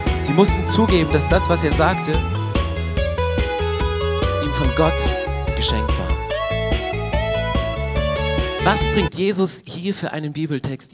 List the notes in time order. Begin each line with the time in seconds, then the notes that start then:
Already playing: C#3 E3 B3 E4 G#4
0.06 E2 F#4, kick, snare, hi-hat pedal, ride
0.27 E3 G#4, open hi-hat
0.48 E2 A4, kick, hi-hat pedal, ride
0.68 F#2 B4, open hi-hat
0.88 E2 C#5, kick, snare, hi-hat pedal, ride
1.10 E2 G#4, open hi-hat
1.30 E2 B4, kick, hi-hat pedal, ride
1.51 G#4, open hi-hat
1.71 E2 F#4, kick, snare, hi-hat pedal, ride
1.93 E3 G#4, open hi-hat
2.13 E2 A4, kick, hi-hat pedal, ride
2.33 G#2 B4, open hi-hat
2.55 E2 C#5, kick, snare, hi-hat pedal, ride
2.76 E2 G#4, open hi-hat
2.97 E2 C#5 D5, kick, closed hi-hat
3.17 E2 B4, open hi-hat
3.38 G#4, kick, snare, closed hi-hat
3.59 E2 G#4 A4, open hi-hat
3.80 E2 G#4 B4, kick, closed hi-hat
4.01 E2 C#5, open hi-hat
4.22 F#2 B4 D5, kick, snare, closed hi-hat
4.43 B1 B4, open hi-hat
4.64 C#2 B4 C#5, kick, closed hi-hat
4.85 C#2 G#4, open hi-hat
5.06 F#4, kick, snare, closed hi-hat
5.27 C#2 G#4, open hi-hat
5.47 C#2 A4, kick, closed hi-hat
5.68 C#2 B4, open hi-hat
5.88 C#2 C#5, kick, snare, closed hi-hat
6.09 A1 A4, kick, open hi-hat
6.30 C#5 E5, closed hi-hat
6.51 A1 A4, open hi-hat
6.72 F#4, kick, snare, closed hi-hat
6.93 A1 G#4, open hi-hat
7.13 A1 A4 E5, kick, closed hi-hat
7.33 A1 B4, open hi-hat
7.54 A1 C#5, kick, snare, closed hi-hat
7.76 C#2 A4, open hi-hat
7.96 D2 C#5 D5, kick, closed hi-hat
8.17 D2 A4 C#5, open hi-hat
8.38 F#4, kick, snare, closed hi-hat
8.59 D2 G#4 A4, open hi-hat
8.81 D2 A4, kick, closed hi-hat
9.00 D2 B4, open hi-hat